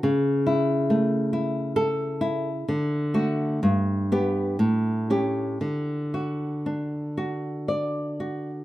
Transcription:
\new Staff \with { instrumentName = "Nylon-string guitar" } { \time 3/4 \key d \major \tempo 4 = 62 << { r2 a'4 | r8 fis'8 r8 g'8 r8 g'8 | r2 d''4 | } \\ { cis8 e'8 a8 e'4 e'8 | d8 a8 g,8 b8 a,8 cis'8 | d8 fis'8 d'8 fis'4 fis'8 | } >> }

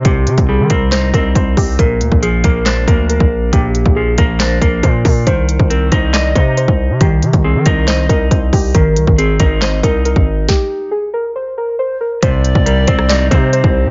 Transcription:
<<
  \new Staff \with { instrumentName = "Pan flute" } { \time 4/4 \key c \minor \tempo 4 = 138 r1 | r1 | r1 | r1 |
r1 | r1 | r1 | d''2~ d''8 c''4. | }
  \new Staff \with { instrumentName = "Synth keys" } { \time 4/4 \key c \minor g'4 aes'8 bes'8 c''8 bes'8 c''8 g'8 | bes'4 aes'8 bes'8 c''8 bes'8 bes'4 | g'4 aes'8 bes'8 c''8 bes'8 c''8 bes'8 | c''4 bes'8 c''8 d''8 c''8 c''4 |
g'4 aes'8 bes'8 c''8 bes'8 c''8 g'8 | bes'4 aes'8 bes'8 c''8 bes'8 bes'4 | g'4 aes'8 bes'8 c''8 bes'8 c''8 bes'8 | c''4 bes'8 c''8 d''8 c''8 c''4 | }
  \new Staff \with { instrumentName = "Ambient pad" } { \time 4/4 \key c \minor r1 | r1 | r1 | r1 |
r1 | r1 | r1 | <c c' ees' g'>1 | }
  \new Staff \with { instrumentName = "Clean electric guitar" } { \time 4/4 \key c \minor <c c' ees'>4 g8 c'8 ees'8 c'4. | bes,4 f8 bes8 d'8 bes4. | bes,4 f8 bes8 d'8 bes4. | ees4 c'8 ees'8 ees''8 ees'4. |
ees4 c'8 ees'8 ees''8 ees'4. | ees4 c'8 ees'8 ees''8 ees'4.~ | ees'4 r2. | c4 g8 c'8 ees'8 c'4. | }
  \new Staff \with { instrumentName = "808-style bass" } { \clef bass \time 4/4 \key c \minor c,8 c16 c,8 ees16 c,4 c,8 c,8 c,8 | bes,,8 d,16 bes,,8. bes,,4 d,8. bes,,8. | bes,,8. bes,,8. bes,,4 bes,,8 bes,8 bes,8 | c,8. c,8. c,4 c8. c,8 c16 |
c,8 c16 c,8 ees16 c,4 c,8 c,8 c,8 | aes,,8 c,16 aes,,8. aes,,4 c,8. aes,,8. | r1 | c,8. c,8. c,4 c8. c,8 c16 | }
  \new DrumStaff \with { instrumentName = "Drums" } \drummode { \time 4/4 <hh bd>8 hh16 <hh bd>16 r8 <hh bd>8 <hc hh sn>8 <hh bd>8 <hh bd>8 <hho bd>8 | <hh bd>8 hh16 bd16 hh8 <hh bd>8 <hc hh sn>8 <hh bd>8 hh16 bd8. | <hh bd>8 hh16 bd16 r8 <hh bd>8 <hc hh sn>8 <hh bd>8 <hh bd>8 <hho bd>8 | <hh bd>8 hh16 bd16 hh8 <hh bd>8 <hc hh sn>8 <hh bd>8 hh16 bd8. |
<hh bd>8 hh16 <hh bd>16 r8 <hh bd>8 <hc hh sn>8 <hh bd>8 <hh bd>8 <hho bd>8 | <hh bd>8 hh16 bd16 hh8 <hh bd>8 <hc hh sn>8 <hh bd>8 hh16 bd8. | <bd sn>4 r4 r4 r4 | <hh bd>8 hh16 bd16 hh8 <hh bd>16 ss16 <hc hh sn>8 <hh bd>8 hh16 bd8. | }
>>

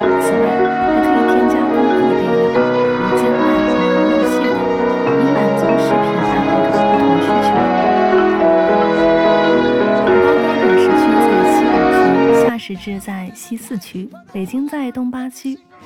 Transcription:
<<
  \new Staff \with { instrumentName = "Marimba" } { \time 3/4 \key fis \mixolydian \tempo 4 = 72 fis'16 dis''16 dis''16 fis'16 dis''16 r16 fis'16 dis''16 dis''16 fis'16 ais'16 dis''16 | b'16 b''16 b''16 b'16 b''16 r16 b'16 b''16 b''16 b'16 dis''16 b''16 | cis'16 cis''16 cis''16 cis'16 cis''16 r16 cis'16 cis''16 cis''16 cis'16 e'16 cis''16 | e'16 e''16 e''16 e'16 e''16 r16 e'16 e''16 e''16 e'16 gis'16 e''16 |
fis'16 dis''16 dis''16 fis'16 dis''16 r16 fis'16 dis''16 dis''16 fis'16 ais'16 dis''16 | }
  \new Staff \with { instrumentName = "Violin section" } { \time 3/4 \key fis \mixolydian ais'8 fis'4. gis'8 ais'8 | b'4 cis''4 b'8 ais'8~ | ais'4 gis'4 gis'4 | fis'4 b'2 |
ais'4 gis'4 fis'8 ais'8 | }
  \new Staff \with { instrumentName = "Grand piano" } { \time 3/4 \key fis \mixolydian \tuplet 3/2 { fis,8 ais8 fis'8 dis'8 ais8 dis'8 ais8 cis8 ais8 } | \tuplet 3/2 { b,,8 b8 fis'8 dis'8 b8 dis'8 b8 fis,8 b8 } | \tuplet 3/2 { cis,8 gis8 e'8 gis8 gis,8 e'8 gis8 gis,8 gis8 } | \tuplet 3/2 { e,8 gis8 fis'8 e'8 gis8 e'8 gis8 b,8 gis8 } |
\tuplet 3/2 { fis,8 ais8 fis'8 dis'8 ais8 dis'8 ais8 cis8 ais8 } | }
  \new Staff \with { instrumentName = "Cello" } { \clef bass \time 3/4 \key fis \mixolydian dis4 cis2 | dis4 gis8 fis4.~ | fis4 e8 dis8 cis8 e8 | fis8 gis8 fis8 e8 dis8 cis8~ |
cis4 cis2 | }
>>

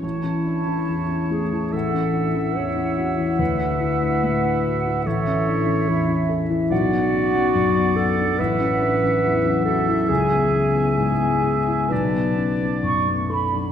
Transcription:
<<
  \new Staff \with { instrumentName = "Flute section" } { \time 4/4 \key a \major \tempo 4 = 71 a''2 fis''2~ | fis''2 e''2 | fis''1 | gis''2 a''4 cis'''8 b''8 | }
  \new Staff \with { instrumentName = "Oboe" } { \time 4/4 \key a \major cis''2 e''2~ | e''2 cis''4. r8 | d''2 e''2~ | e''2 d''4. r8 | }
  \new Staff \with { instrumentName = "Clarinet" } { \time 4/4 \key a \major e'4. gis'8 a'4 cis''4 | b'2 a'4 e'8 r8 | fis'4. a'8 b'4. a'8 | gis'4 gis'4 b'4 r4 | }
  \new Staff \with { instrumentName = "Grand piano" } { \time 4/4 \key a \major a,,16 cis'16 d'16 cis'16 e,16 cis'16 a16 e'16 a,,16 cis'16 d'16 cis'16 e,16 cis'16 fis'16 e'16 | d,16 d'16 e'16 d'16 a,16 d'16 fis'16 e'16 a,,16 cis'16 d'16 cis'16 e,16 cis'16 a'16 e'16 | b,,16 b16 cis'16 b16 fis,16 b16 a'16 d'16 a,,16 cis'16 d'16 cis'16 e,16 cis'16 fis'16 e'16 | cis,16 b16 cis'16 b16 gis,16 b16 gis'16 e'16 b,,16 b16 cis'16 b16 fis,16 b16 a'16 d'16 | }
  \new Staff \with { instrumentName = "Harp" } { \time 4/4 \key a \major a,16 e16 e'16 e16 e'16 cis'16 e'16 e16 a,16 e16 e'16 e16 e'16 cis'16 e'16 e16 | d16 a16 e'16 a16 e'16 d'16 e'16 a16 a,16 e16 e'16 e16 e'16 cis'16 e'16 e16 | b,16 fis16 d'16 fis16 d'16 b8 fis16 a,16 e16 e'16 e16 e'16 fis16 e'16 e16 | cis16 cis'16 e'16 cis'16 e'16 gis16 e'16 cis'16 b,16 fis16 d'16 fis16 d'16 a16 d'16 fis16 | }
>>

